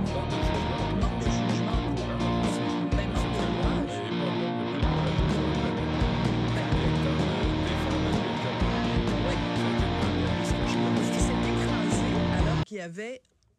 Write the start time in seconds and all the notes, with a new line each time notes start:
Already playing: D#1
0.06 D#2 A#2 D#3 F#3 A#3 D#4, closed hi-hat
0.30 D#3 F#3 A#3 D#4, closed hi-hat
0.43 D#1, kick
0.54 D#3 F#3 A#3 D#4, snare, clap, closed hi-hat
0.78 G#1, snare, closed hi-hat
1.01 A#1 A#2 F3 A#3 D4 F4, kick, closed hi-hat
1.26 A#2 F3 A#3 D4 F4, kick, closed hi-hat
1.49 F3 A#3 D4 F4, snare, clap, closed hi-hat
1.73 A#1, kick, closed hi-hat
1.97 A#2 F3 A#3 D4 F4, closed hi-hat
2.20 F3 A#3 D4 F4, closed hi-hat
2.44 F3 A#3 D4 F4, snare, clap, closed hi-hat
2.69 closed hi-hat
2.91 A#1 A#2 F3 A#3 D4 F4, kick, closed hi-hat
3.16 A#1 F3 A#3 D4 F4, kick, closed hi-hat
3.39 F3 A#3 D4 F4, snare, clap, closed hi-hat
3.63 A#1, kick, closed hi-hat
3.87 A#2 F3 A#3 D4 F4
4.11 F3 A#3 D4 F4
4.34 F3 A#3 D4 F4
4.82 D#1 D#2 A#2 D#3 F#3 A#3 D#4, kick, ride
4.95 snare
5.05 D#3 F#3 A#3 D#4, ride
5.18 D2, kick
5.29 D#3 F#3 A#3 D#4, snare, clap, ride
5.53 D#2 A#2 D#3 F#3 A#3 D#4, ride
5.77 D#2 D#3 F#3 A#3 D#4, ride
6.01 A#1 D#3 F#3 A#3 D#4, kick, clap, ride
6.25 D#2 A#2 D#3 F#3 A#3 D#4, snare, clap, ride
6.48 D#3 F#3 A#3 D#4, ride
6.72 D#1 D#2 A#2 D#3 F#3 A#3 D#4, kick, ride
6.84 D#2, kick, snare
6.95 D#3 F#3 A#3 D#4, ride
7.19 D#3 F#3 A#3 D#4, snare, clap, ride
7.43 D#1 D#2 A#2 D#3 F#3 A#3 D#4, kick, ride
7.66 D#3 F#3 A#3 D#4, ride
7.89 D#3 F#3 A#3 D#4, clap, ride
8.13 D#2 A#2 D#3 F#3 A#3 D#4, snare, clap, ride
8.37 D#3 F#3 A#3 D#4, ride
8.60 A#1 A#2 F3 A#3 D4 F4, kick, crash
8.84 A#3 D4 F4, ride
8.96 G#1, kick
9.07 F3 A#3 D4, snare, clap, ride
9.11 F4
9.32 F3 A#3 D4 F4, ride
9.36 A#2
9.56 A#2 F3 A#3 D4 F4, ride
9.79 F1 D4 F4, kick, clap, ride
9.83 A#3
10.03 A#2 F3 A#3 D4, snare, clap, ride
10.07 F4
10.27 A#3 D4 F4, ride
10.50 A#1 A#2 F3 A#3 D4 F4, kick, ride
10.62 A#2, kick, snare
10.73 A#3 D4 F4, ride
10.97 F3 A#3 D4 F4, snare, clap, ride
11.20 A#1 A#2 F3 A#3 D4 F4, kick, ride
11.44 F3 A#3 D4 F4, ride
11.68 A#3 D4 F4, clap, ride
11.91 G#1 A#2 F3 A#3 D4 F4, snare, clap, ride
12.14 F1 A#3 D4 F4, ride
12.38 D#1 D#2 A#2 D#3 F#3 A#3 D#4, kick, crash